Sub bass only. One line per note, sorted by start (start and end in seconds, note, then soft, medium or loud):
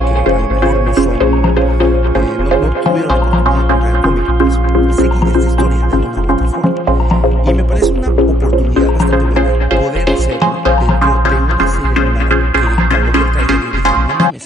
0.00 0.23 A#1 loud
0.26 0.45 F1 loud
0.50 0.93 G#1 medium
0.97 1.16 F1 medium
1.21 2.12 A#1 loud
2.15 2.25 G#1 loud
2.38 2.58 F1 loud
2.62 2.72 A#1 medium
3.09 4.00 A#1 loud
4.04 4.23 F1 loud
4.28 4.95 A#1 medium
4.98 5.89 A#1 loud
5.93 6.03 G#1 loud
6.16 6.36 F1 loud
6.40 6.50 A#1 medium
6.87 7.78 A#1 loud
7.82 8.01 F1 loud
8.05 8.73 A#1 medium
8.76 9.67 A#1 loud
9.71 9.81 G#1 loud
9.94 10.14 F1 loud
10.18 10.28 A#1 medium
10.65 11.56 A#1 loud
11.60 11.79 F1 loud
11.83 12.51 A#1 medium
12.54 13.45 A#1 loud
13.49 13.59 G#1 loud
13.73 13.92 F1 loud
13.96 14.06 A#1 medium